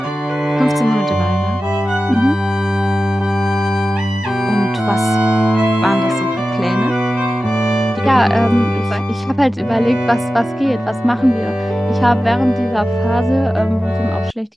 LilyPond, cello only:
\new Staff \with { instrumentName = "Cello" } { \clef bass \time 3/4 \key g \major \tempo 4 = 113 d2 fis,4 | g,2.~ | g,2 b,4 | a,2 c4 |
b,2 a,4 | g,2~ g,8 r8 | b,2 a,4 | g,2. |
fis,2. | }